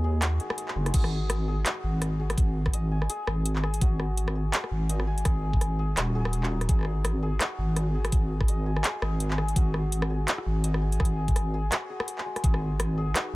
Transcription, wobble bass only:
0.00 0.39 D#2 loud
0.76 0.93 F#1 loud
0.94 1.65 G#1 medium
1.84 2.36 G#1 loud
2.38 3.08 G#1 loud
3.27 3.80 G#1 loud
3.81 4.52 G#1 medium
4.71 5.24 G#1 loud
5.25 5.96 G#1 loud
5.97 6.68 D#1 loud
6.69 7.39 G#1 loud
7.58 8.11 G#1 loud
8.12 8.83 G#1 medium
9.02 9.55 G#1 loud
9.56 10.27 G#1 medium
10.46 10.99 G#1 loud
11.00 11.71 G#1 loud
12.44 13.14 G#1 loud

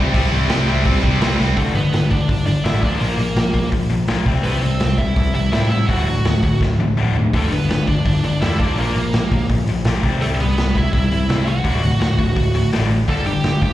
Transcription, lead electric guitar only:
1.57 1.74 A3 medium
1.57 1.76 A4 medium
1.75 2.09 B3 medium
1.75 2.11 B4 medium
2.11 2.45 D4 medium
2.11 2.45 D5 medium
2.46 2.64 D4 medium
2.46 2.64 D5 medium
2.64 2.81 E4 medium
2.64 2.83 E5 medium
2.83 3.00 D4 medium
2.83 3.00 D5 medium
3.00 3.68 A#3 medium
3.00 3.68 A#4 medium
4.44 4.61 B3 medium
4.44 4.63 B4 medium
4.63 4.96 C4 medium
4.63 5.00 C5 medium
4.98 5.32 E4 medium
4.98 5.34 E5 loud
5.35 5.52 E4 medium
5.35 5.52 E5 medium
5.53 5.70 E4 medium
5.53 5.69 E5 medium
5.70 5.88 E4 medium
5.70 5.87 E5 medium
5.87 6.57 F#4 medium
5.87 6.56 F#5 loud
7.34 7.51 A3 medium
7.34 7.53 A4 medium
7.51 7.85 B3 medium
7.51 7.87 B4 medium
7.87 8.21 D4 medium
7.87 8.21 D5 medium
8.25 8.40 D4 medium
8.25 8.41 D5 medium
8.41 8.58 E4 medium
8.41 8.60 E5 medium
8.60 8.77 D4 medium
8.60 8.78 D5 medium
8.79 9.47 A#3 medium
8.79 9.46 A#4 medium
10.21 10.27 A3 medium
10.21 10.26 A4 medium
10.41 10.73 B3 medium
10.41 10.77 B4 medium
10.77 10.92 E4 medium
10.77 10.93 E5 medium
10.93 11.43 E4 medium
10.93 11.49 E5 medium
11.48 12.69 F#4 medium
11.48 12.70 F#5 loud
13.10 13.26 A4 medium
13.10 13.26 A5 medium
13.26 13.60 G4 medium
13.26 13.62 G5 loud
13.63 13.73 G4 medium
13.63 13.73 G5 loud

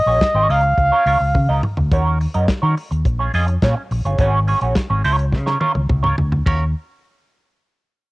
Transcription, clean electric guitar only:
0.07 0.20 C#4 medium
0.07 0.21 F#4 medium
0.07 0.21 G#4 medium
0.07 0.21 C#5 medium
0.35 0.48 C#4 medium
0.35 0.49 F#4 medium
0.35 0.50 G#4 medium
0.35 0.50 C#5 medium
0.49 0.65 C#4 medium
0.49 0.63 F4 medium
0.49 0.63 A#4 medium
0.49 0.63 D#5 medium
0.63 muted clean electric guitar stroke soft
0.78 muted clean electric guitar stroke medium
0.92 1.05 C#4 medium
0.92 1.06 F4 medium
0.92 1.06 A#4 medium
0.92 1.06 C#5 medium
1.06 1.22 C#4 medium
1.06 1.20 F4 medium
1.06 1.20 A#4 medium
1.06 1.19 C#5 medium
1.20 muted clean electric guitar stroke soft
1.35 muted clean electric guitar stroke medium
1.49 1.62 C#4 medium
1.49 1.63 F4 medium
1.49 1.63 A#4 medium
1.49 1.64 D#5 medium
1.64 muted clean electric guitar stroke soft
1.78 muted clean electric guitar stroke soft
1.92 2.18 C#4 medium
1.92 2.18 F#4 medium
1.92 2.18 A#4 medium
1.92 2.19 C#5 medium
2.21 muted clean electric guitar stroke soft
2.34 2.48 C#4 medium
2.34 2.48 F#4 medium
2.34 2.48 A#4 medium
2.34 2.49 D#5 medium
2.62 2.76 C#4 medium
2.62 2.76 F#4 medium
2.62 2.76 A#4 medium
2.62 2.77 C#5 medium
2.91 muted clean electric guitar stroke soft
3.05 muted clean electric guitar stroke soft
3.19 3.33 C#4 soft
3.19 3.33 F4 medium
3.19 3.34 G#4 medium
3.19 3.34 C#5 medium
3.34 3.53 C#4 medium
3.34 3.49 F4 loud
3.34 3.48 G#4 loud
3.34 3.48 D#5 loud
3.49 muted clean electric guitar stroke soft
3.63 3.82 C#4 medium
3.63 3.77 F4 loud
3.63 3.76 G#4 medium
3.63 3.76 C#5 loud
3.77 muted clean electric guitar stroke soft
3.92 muted clean electric guitar stroke soft
4.05 4.18 C#4 medium
4.05 4.19 F4 medium
4.05 4.19 G#4 medium
4.05 4.20 C#5 medium
4.19 4.38 C#4 medium
4.19 4.39 F#4 loud
4.19 4.39 G#4 loud
4.19 4.39 C#5 loud
4.48 4.62 C#4 medium
4.48 4.62 F#4 medium
4.48 4.61 G#4 medium
4.48 4.61 C#5 medium
4.62 4.75 C#4 medium
4.62 4.76 F#4 medium
4.62 4.76 G#4 medium
4.62 4.76 C#5 medium
4.76 muted clean electric guitar stroke soft
4.90 5.03 C#4 medium
4.90 5.04 F#4 soft
4.90 5.05 G#4 medium
4.90 5.04 C#5 medium
5.04 5.24 C#4 loud
5.04 5.18 F4 medium
5.04 5.18 A#4 loud
5.04 5.17 C#5 loud
5.18 muted clean electric guitar stroke soft
5.32 muted clean electric guitar stroke medium
5.46 5.59 C#4 medium
5.46 5.59 F4 medium
5.46 5.60 A#4 medium
5.46 5.60 C#5 medium
5.60 5.80 C#4 medium
5.60 5.74 F4 medium
5.60 5.74 A#4 medium
5.60 5.73 C#5 medium
5.74 muted clean electric guitar stroke soft
5.89 muted clean electric guitar stroke soft
6.03 6.17 C#4 medium
6.03 6.17 F4 medium
6.03 6.17 A#4 medium
6.03 6.17 C#5 medium
6.32 muted clean electric guitar stroke soft
6.46 6.63 C#4 medium
6.46 6.63 F#4 medium
6.46 6.64 A#4 medium
6.46 6.64 C#5 medium

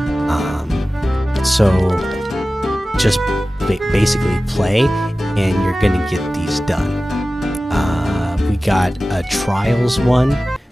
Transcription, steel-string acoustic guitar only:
0.06 0.27 D3 medium
0.06 0.27 F3 medium
0.06 0.27 C4 medium
0.06 0.28 D4 medium
0.06 0.27 A4 medium
0.38 0.49 D3 medium
0.38 0.50 F3 medium
0.38 0.50 C4 medium
0.38 0.50 D4 medium
0.38 0.50 A4 medium
0.70 0.81 D3 medium
0.70 0.82 F3 medium
0.70 0.82 B3 medium
0.70 0.82 D4 medium
0.70 0.82 G4 medium
1.02 1.23 C3 medium
1.02 1.23 G3 medium
1.02 1.23 A#3 medium
1.02 1.23 E4 medium
1.02 1.23 G4 medium
1.34 1.45 C3 medium
1.34 1.46 G3 medium
1.34 1.46 A#3 medium
1.34 1.46 E4 medium
1.34 1.46 G4 medium
1.65 1.77 C3 medium
1.65 1.77 G3 medium
1.65 1.77 A#3 medium
1.65 1.77 E4 medium
1.65 1.78 G4 medium
1.98 2.18 C#3 medium
1.98 2.18 E3 medium
1.98 2.18 A#3 medium
1.98 2.18 C#4 medium
1.98 2.18 G4 medium
2.30 2.41 C#3 medium
2.30 2.41 E3 medium
2.30 2.41 A#3 medium
2.30 2.42 C#4 medium
2.30 2.42 G4 medium
2.62 2.73 C#3 medium
2.62 2.73 E3 medium
2.62 2.74 A#3 medium
2.62 2.74 C#4 loud
2.62 2.74 G4 medium
2.94 3.14 D3 medium
2.94 3.14 F3 medium
2.94 3.14 B3 medium
2.94 3.15 D4 medium
2.94 3.15 G4 medium
3.27 3.37 D3 medium
3.27 3.38 F3 medium
3.27 3.38 B3 medium
3.27 3.38 D4 medium
3.27 3.38 G4 loud
3.60 3.70 D3 medium
3.60 3.70 F3 medium
3.60 3.70 B3 medium
3.60 3.70 D4 medium
3.60 3.70 G4 medium
3.90 4.10 E3 medium
3.90 4.11 C4 medium
3.90 4.11 D4 medium
3.90 4.11 G#4 medium
4.21 4.32 E3 medium
4.21 4.33 C4 medium
4.21 4.33 D4 medium
4.21 4.33 G#4 medium
4.55 4.65 E3 medium
4.55 4.65 C4 medium
4.55 4.66 D4 medium
4.55 4.66 G#4 medium
4.86 5.06 E3 medium
4.86 5.06 G3 medium
4.86 5.06 C4 medium
4.86 5.07 E4 medium
4.86 5.07 A4 medium
5.18 5.29 E3 medium
5.18 5.29 G3 medium
5.18 5.29 C4 medium
5.18 5.30 E4 medium
5.18 5.30 A4 medium
5.50 5.61 E3 medium
5.50 5.61 G3 medium
5.50 5.61 C4 medium
5.50 5.61 E4 medium
5.50 5.62 A4 medium
5.82 6.02 D3 medium
5.82 6.02 A3 medium
5.82 6.02 C4 medium
5.82 6.02 F#4 medium
5.82 6.02 A4 medium
6.14 6.25 D3 medium
6.14 6.25 A3 medium
6.14 6.25 C4 loud
6.14 6.26 F#4 medium
6.14 6.25 A4 medium
6.47 6.57 D3 medium
6.47 6.57 A3 medium
6.47 6.57 C4 medium
6.47 6.57 F#4 medium
6.47 6.58 A4 medium
6.78 6.98 D3 medium
6.78 6.98 F3 medium
6.78 6.98 B3 medium
6.78 6.98 D4 medium
6.78 6.98 G4 medium
7.09 7.20 D3 medium
7.09 7.21 F3 medium
7.09 7.21 B3 medium
7.09 7.21 D4 medium
7.09 7.21 G4 loud
7.42 7.52 D3 medium
7.42 7.53 F3 medium
7.42 7.53 B3 medium
7.42 7.53 D4 medium
7.42 7.53 G4 medium
7.73 7.93 E3 medium
7.73 7.93 G3 medium
7.73 7.94 C4 medium
7.73 7.94 E4 medium
7.73 7.94 A4 medium
8.04 8.16 E3 medium
8.04 8.16 G3 medium
8.04 8.16 C4 medium
8.04 8.16 E4 medium
8.04 8.17 A4 medium
8.38 8.48 D3 medium
8.38 8.48 A3 medium
8.38 8.49 C4 medium
8.38 8.49 F#4 medium
8.38 8.49 A4 loud
8.70 8.90 D3 medium
8.70 8.90 F3 medium
8.70 8.90 B3 medium
8.70 8.90 D4 medium
8.70 8.90 G4 medium
9.00 9.11 D3 medium
9.00 9.11 F3 medium
9.00 9.12 B3 medium
9.00 9.12 D4 medium
9.00 9.12 G4 medium
9.31 9.43 D3 medium
9.31 9.43 F3 medium
9.31 9.43 B3 medium
9.31 9.44 D4 medium
9.31 9.44 G4 medium
9.64 9.85 C3 medium
9.64 9.85 G3 medium
9.64 9.85 A#3 medium
9.64 9.85 E4 medium
9.64 9.85 G4 medium
9.96 10.08 C3 medium
9.96 10.07 G3 medium
9.96 10.08 A#3 medium
9.96 10.08 E4 medium
9.96 10.08 G4 medium
10.30 10.40 C3 medium
10.30 10.40 G3 medium
10.30 10.41 A#3 medium
10.30 10.41 E4 medium
10.30 10.41 G4 medium

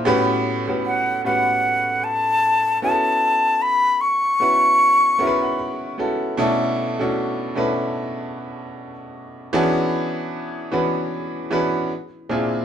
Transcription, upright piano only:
0.05 0.57 A2 loud
0.05 0.57 B3 loud
0.05 0.57 C#4 loud
0.05 0.57 F#4 loud
0.05 0.57 G4 loud
0.05 0.58 B4 loud
0.67 1.16 A2 medium
0.67 1.16 B3 medium
0.67 1.16 C#4 medium
0.67 1.17 F#4 medium
0.67 1.17 G4 medium
0.67 1.17 B4 medium
1.25 2.59 A2 medium
1.25 2.59 B3 medium
1.25 2.60 C#4 medium
1.25 2.60 F#4 medium
1.25 2.60 G4 medium
1.25 2.60 B4 medium
2.82 4.17 B3 medium
2.82 4.17 C#4 medium
2.82 4.18 E4 medium
2.82 4.18 F#4 medium
2.82 2.90 G#4 medium
2.91 4.21 A4 medium
4.40 5.08 B3 medium
4.40 5.08 C#4 medium
4.40 5.08 E4 medium
4.40 5.09 F#4 medium
4.40 5.09 B4 medium
5.19 5.87 B3 loud
5.19 5.87 C#4 medium
5.19 5.87 E4 medium
5.19 5.88 F#4 medium
5.19 5.27 A#4 medium
5.19 5.40 E5 medium
5.27 5.91 B4 loud
5.42 5.57 F#5 medium
5.59 6.33 B5 medium
5.98 6.32 B3 medium
5.98 6.32 C#4 medium
5.98 6.32 E4 medium
5.98 6.32 F#4 medium
5.98 6.33 A4 loud
6.37 6.88 B2 loud
6.37 6.89 A3 loud
6.37 6.89 C#4 loud
6.37 6.89 D4 loud
6.37 6.89 E4 loud
6.37 6.89 A4 loud
6.99 7.47 B2 medium
6.99 7.48 A3 medium
6.99 7.48 C#4 medium
6.99 7.48 D4 medium
6.99 7.48 E4 medium
6.99 7.48 F#4 medium
7.55 8.90 B2 medium
7.55 8.91 A3 medium
7.55 8.91 C#4 medium
7.55 8.91 D4 medium
7.55 8.91 E4 medium
7.55 8.92 B4 loud
9.53 10.55 E3 loud
9.53 10.55 B3 loud
9.53 10.56 C#4 loud
9.53 10.56 D4 loud
9.53 10.56 F#4 loud
9.53 10.56 G#4 loud
10.72 11.40 E3 medium
10.72 11.40 B3 medium
10.72 11.40 C#4 medium
10.72 11.40 D4 medium
10.72 11.40 F#4 medium
10.72 11.40 B4 loud
11.51 11.90 E3 loud
11.51 11.90 B3 medium
11.51 11.90 C#4 medium
11.51 11.90 D4 medium
11.51 11.91 F#4 medium
11.51 11.91 B4 loud
12.29 12.63 A#2 medium
12.29 12.63 C4 medium
12.29 12.64 D4 medium
12.29 12.64 E4 medium
12.29 12.64 F4 medium
12.29 12.64 G#4 loud

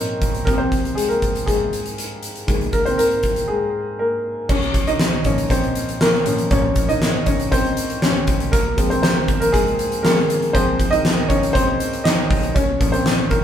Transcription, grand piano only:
0.00 0.49 A#2 soft
0.00 0.47 F3 soft
0.00 0.47 A#3 medium
0.00 0.47 C4 medium
0.00 0.49 C#4 medium
0.00 0.48 D#4 medium
0.00 0.45 A#4 medium
0.00 0.49 C5 medium
0.00 0.49 C#5 medium
0.00 0.48 D#5 medium
0.45 2.44 C3 soft
0.45 2.44 F3 soft
0.45 0.59 A#3 medium
0.45 0.58 C4 medium
0.45 0.59 A#4 medium
0.58 0.95 C4 medium
0.58 0.94 C5 medium
0.95 1.09 G#3 medium
0.95 1.09 G#4 medium
1.09 1.45 A#3 soft
1.09 1.48 A#4 medium
1.46 2.19 G#3 medium
1.46 2.18 G#4 medium
2.47 2.81 D#3 soft
2.47 2.81 G#3 soft
2.47 2.73 A#3 soft
2.73 2.86 A#3 medium
2.73 2.86 A#4 medium
2.85 2.98 C4 medium
2.85 2.99 C5 medium
2.98 3.46 A#3 medium
2.98 3.45 A#4 medium
3.48 4.21 G#3 soft
3.48 4.20 G#4 medium
3.99 4.47 A#3 medium
3.99 4.51 A#4 medium
4.49 4.85 C#4 medium
4.49 4.88 C#5 medium
4.87 5.23 D#4 medium
4.87 5.23 D#5 medium
5.25 5.97 A#2 soft
5.25 5.97 F3 soft
5.25 5.49 C#4 medium
5.25 5.51 C#5 medium
5.51 5.98 C4 medium
5.51 6.03 C5 medium
6.01 6.48 A#3 medium
6.01 6.53 A#4 medium
6.25 6.48 A#2 soft
6.25 6.49 F3 soft
6.25 6.49 C#4 soft
6.51 7.23 A#2 soft
6.51 7.23 F3 soft
6.51 6.87 C#4 medium
6.51 6.90 C#5 medium
6.89 7.25 D#4 medium
6.89 7.28 D#5 medium
7.26 7.33 C#4 medium
7.26 7.32 C#5 medium
7.52 7.99 C4 medium
7.52 8.04 C5 medium
8.02 8.50 C#4 medium
8.02 8.49 C#5 medium
8.52 8.88 A#3 medium
8.52 8.88 A#4 medium
8.77 9.49 F3 soft
8.77 9.50 G#3 soft
8.77 8.90 C4 medium
8.90 9.02 C4 medium
8.90 9.01 C5 medium
9.03 9.39 C4 medium
9.03 9.42 C5 medium
9.40 9.53 A#3 medium
9.40 9.54 A#4 medium
9.53 10.01 G#3 medium
9.53 10.00 G#4 medium
10.03 10.26 F3 soft
10.03 10.27 G#3 soft
10.03 10.51 A#3 medium
10.03 10.27 C4 soft
10.03 10.55 A#4 medium
10.53 12.51 F3 soft
10.53 12.52 G#3 soft
10.53 10.90 C4 medium
10.53 10.93 C5 medium
10.91 11.28 D#4 medium
10.91 11.30 D#5 loud
11.28 11.36 C#4 medium
11.28 11.34 C#5 medium
11.53 12.02 C4 medium
11.53 12.01 C5 loud
12.04 12.53 D#4 medium
12.04 12.57 D#5 medium
12.55 12.80 C#4 medium
12.55 12.91 C#5 medium
12.80 13.43 A#2 soft
12.80 13.43 F3 soft
12.80 13.43 C#4 medium
12.92 13.29 C4 medium
12.92 13.32 C5 medium
13.30 13.43 A#3 medium
13.30 13.43 A#4 medium

